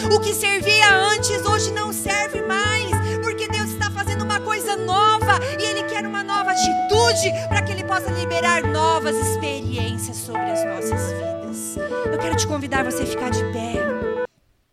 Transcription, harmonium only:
\new Staff \with { instrumentName = "Harmonium" } { \time 5/4 \tempo 4 = 105 a'16 a'8 r8 d''8 a'8 b'4 r8 d''8 a'8.~ | a'16 r1 r8. | r1 r4 | r16 a'4. r4. fis''16 e''16 d''8 b'16 d''8 |
r8. d''8 a'8 a'16 r8 d''8 a'16 b'16 a'16 r8 d''16 b'8 | }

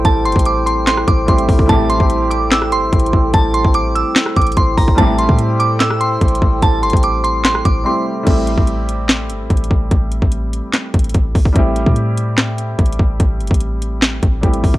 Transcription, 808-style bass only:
\new Staff \with { instrumentName = "808-style bass" } { \clef bass \time 4/4 \key a \minor \tempo 4 = 146 a,,8 g,,16 a,,4.~ a,,16 a,,8 a,,8 a,,8 | a,,8. a,,4.~ a,,16 g,,16 a,,16 a,,8 a,,8 | a,,8. a,,4 r8. a,,8 a,,8 a,,8 | a,,8. a,2~ a,16 a,,8 a,,8 |
a,,8 g,,16 a,,4.~ a,,16 a,,8 r4 | a,,8. a,,4.~ a,,16 g,,16 a,,16 a,,8 a,,8 | a,,8. a,,4 r8. a,,8 a,,8 a,,8 | a,,8. a,2~ a,16 a,,8 a,,8 |
a,,8 g,,16 a,,4.~ a,,16 a,,8 a,,8 a,,8 | }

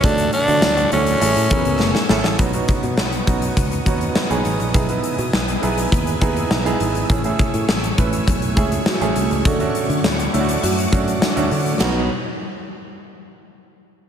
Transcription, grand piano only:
\new Staff \with { instrumentName = "Grand piano" } { \time 4/4 \key b \mixolydian \tempo 4 = 102 <a cis' d' fis' a'>8 r16 <a d' fis' a' cis''>8 r16 <a cis' d' fis' a'>16 r16 <a cis' e' gis' a'>16 r16 <a cis' e' gis' ais' b'>8. r16 <a cis' e' gis' a'>16 r16 | <b cis' dis' fis'>16 <b cis' dis' fis'>4 r16 <b cis' dis' fis'>8. r16 <b cis' dis' fis'>8 r16 <b cis' dis' gis'>8 r16 | <b dis' e' gis'>16 <b dis' e' b'>4 r16 <b dis' e' gis'>8. r16 <b dis' e' gis'>8 r16 <b dis' e' gis'>8 r16 | <a cis' e' gis'>16 <a cis' e' gis'>4 r16 <a cis' e' b'>8. r16 <a cis' e' gis'>8 r16 <a cis' e' gis'>8 r16 |
<a cis' d' fis'>16 <a cis' d' fis'>4 r16 <a cis' d' e' fis'>8. r16 <a cis' d' fis'>8 r16 <a cis' d' fis'>8 r16 | <b cis' dis' fis'>8 r2. r8 | }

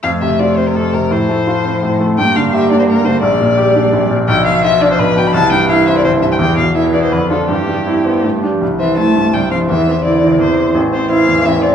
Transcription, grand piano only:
\new Staff \with { instrumentName = "Grand piano" } { \clef bass \time 3/4 \key f \major \tempo 4 = 169 f,8 c8 f'8 c'8 f,8 c8 | a,8 a8 f'8 c'8 a,8 a8 | g,8 d8 g'8 d'8 g,8 d8 | bes,,8 bes,8 g'8 d'8 bes,,8 bes,8 |
\key c \major b,,8 b,8 f'8 d'8 b,,8 b,8 | c,8 g,8 e'8 c'8 c,8 g,8 | e,8 b,8 e'8 b8 f,8 <d' f'>8 | g,8 g8 e'8 c'8 g,8 <d' g'>8 |
c,8 c'8 e'8 g,8 c,8 c'8 | e,8 c'8 e'8 e8 e,8 c'8 | a,,8 c'8 e'8 e,8 a,,8 c'8 | }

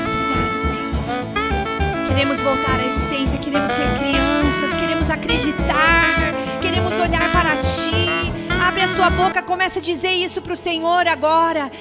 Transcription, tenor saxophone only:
\new Staff \with { instrumentName = "Tenor saxophone" } { \time 4/4 \key a \major \tempo 4 = 206 a'2. r8 b8 | r8 a'8 g'8 a'8 g'8 e'8 c'8 e'8 | a'2. r4 | g8 b4 cis'8 e'4 fis'4 |
e'4 r4 b'8 fis'8 cis'8 cis'8 | r8 e'4 c'8 c'8 e'8 a8 a8 | r8 e'4 c'8 c'8 e'8 a8 e8 | r4 fis'8 e'8 fis'8 e'8 fis'8 e'8 | }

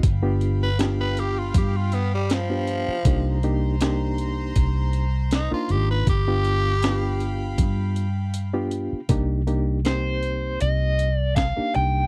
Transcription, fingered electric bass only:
\new Staff \with { instrumentName = "Fingered electric bass" } { \clef bass \time 4/4 \key c \minor \tempo 4 = 80 g,,2 g,4.~ g,16 r16 | c,2 c,4~ c,16 r16 aes,,8 | g,,2 g,4.~ g,16 r16 | c,2 c,4~ c,16 r16 c,8 | }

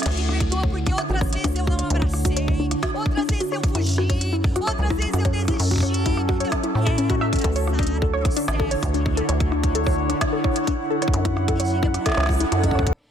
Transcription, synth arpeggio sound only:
\new Staff \with { instrumentName = "Synth arpeggio sound" } { \time 4/4 \key d \major \tempo 4 = 130 cis''16 r16 d'16 r16 fis'16 cis''16 r16 d'16 r16 fis'16 cis''16 r16 d'16 r16 fis'16 cis''16 | r16 d'16 r16 fis'16 cis''16 r16 d'16 r16 fis'16 cis''16 r16 d'16 r16 fis'16 cis''16 r16 | e'16 r16 fis'16 cis''16 r16 e'16 r16 fis'16 cis''16 r16 e'16 r16 fis'16 cis''16 r16 e'16 | r16 fis'16 cis''16 r16 e'16 r16 fis'16 cis''16 r16 e'16 r16 a'16 cis'16 fis'16 e''16 r16 |
a'16 cis''16 r16 d'16 r16 a'16 cis''16 r16 d'16 r16 a'16 cis''16 r16 d'16 r16 a'16 | cis''16 r16 d'16 r16 a'16 cis''16 r16 d'16 r16 a'16 cis''16 r16 d'16 r16 a'16 cis''16 | r16 e'16 r16 a'16 cis''16 r16 e'16 r16 a'16 cis''16 r16 e'16 r16 a'16 cis''16 r16 | }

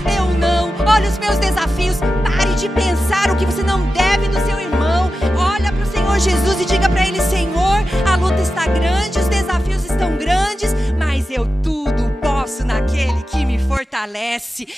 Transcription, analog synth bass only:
\new Staff \with { instrumentName = "Analog synth bass" } { \clef bass \time 4/4 \key g \minor \tempo 4 = 122 f,,16 c,4~ c,16 a,,4 a,,8. a,,16 f,,8 | g,,16 f,,4~ f,,16 d,4 d,8. d,16 g,,8 | g,,16 f,,4~ f,,16 d,4 d,8. d,16 e,,8 | f,,16 c,4~ c,16 a,,4 a,,8. a,,16 f,,8 |
f,,16 d,4~ d,16 c,4 c,8. c,16 fis,,8 | g,,8. g,,8 r16 g,,8 d,4 g,,4 | g,,8. g,,8 r16 g,,8 d,4 c,4 | }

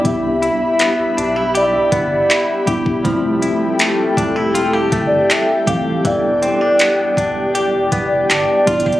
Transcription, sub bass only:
\new Staff \with { instrumentName = "Sub bass" } { \clef bass \time 4/4 \key c \major \tempo 4 = 80 c,8. b,,16 r16 b,,16 b,,4 g,,8 r8 e,,8 | f,,8. e,,16 r16 e,,16 e,,4 g,,8 r8 d,,8 | e,,8. e,,16 r16 e,,16 e,,8 d,,16 e,,16 r16 f,,16 g,,16 r16 a,,16 g,,16 | }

